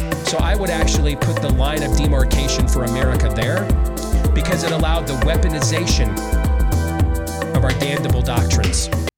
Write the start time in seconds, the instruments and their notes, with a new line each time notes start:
Already playing: analog synth pad E3 E4 B4 D5 G5
0.00 shaker
0.12 cross-stick, open hi-hat, low bongo, low conga, shaker
0.27 snare, shaker
0.39 log drum bass A1, analog synth pad A3 E4 C5, kick, low conga, shaker
0.54 shaker
0.67 open hi-hat, shaker
0.81 log drum bass A1, cross-stick, shaker
0.94 kick, high bongo, shaker
1.10 shaker
1.22 log drum bass A2, cross-stick, open hi-hat, shaker
1.37 cross-stick, shaker
1.49 log drum bass A1, kick, low conga, shaker
1.65 shaker
1.77 open hi-hat, low bongo, shaker
1.92 log drum bass A1, shaker
2.04 kick, high bongo, shaker
2.20 log drum bass G1, shaker
2.32 log drum bass A1, analog synth pad F4 G4 E5, open hi-hat, low bongo, low conga, shaker
2.47 shaker
2.60 log drum bass A1, kick, low conga, shaker
2.75 shaker
2.87 open hi-hat, shaker
3.02 log drum bass C2, cross-stick, shaker
3.15 kick, high bongo, shaker
3.30 shaker
3.42 log drum bass A2, cross-stick, snare, open hi-hat, shaker
3.57 cross-stick, shaker
3.69 log drum bass A1, kick, low conga, shaker
3.85 shaker
3.97 open hi-hat, low bongo, shaker
4.12 log drum bass A1, shaker
4.24 analog synth pad E3 E4 G#4 D5 F5, kick, high bongo, shaker
4.40 shaker
4.52 cross-stick, open hi-hat, low bongo, low conga, shaker
4.67 snare, shaker
4.79 log drum bass A1, analog synth pad A3 E4 B4 C5 G5, kick, low conga, shaker
4.95 shaker
5.07 open hi-hat, shaker
5.22 log drum bass A1, cross-stick, shaker
5.34 kick, high bongo, shaker
5.50 shaker
5.62 log drum bass A2, cross-stick, open hi-hat, shaker
5.77 cross-stick, shaker
5.90 log drum bass A1, kick, low conga, shaker
6.05 shaker
6.17 open hi-hat, low bongo, shaker
6.32 log drum bass A1, shaker
6.44 kick, high bongo, shaker
6.60 log drum bass G1, shaker
6.72 log drum bass E2, analog synth pad E3 D5, open hi-hat, low bongo, low conga, shaker
6.87 shaker
7.00 log drum bass E2, kick, low conga, shaker
7.15 shaker
7.27 open hi-hat, low bongo, shaker
7.42 log drum bass G2, cross-stick, low bongo, shaker
7.54 kick, mid tom, high bongo, shaker
7.70 snare, shaker
7.82 log drum bass E3, cross-stick, snare, open hi-hat, shaker
7.97 cross-stick, shaker
8.10 log drum bass E2, kick, low conga, shaker
8.25 shaker
8.37 log drum bass E2, open hi-hat, low bongo, shaker
8.52 log drum bass D2, shaker
8.65 log drum bass E2, kick, clap, high bongo, shaker
8.80 shaker
8.92 log drum bass E2, cross-stick, open hi-hat, low bongo, low conga, shaker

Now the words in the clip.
So I would actually put the line of demarcation for America there because it allowed the weaponization of our damnable doctrines.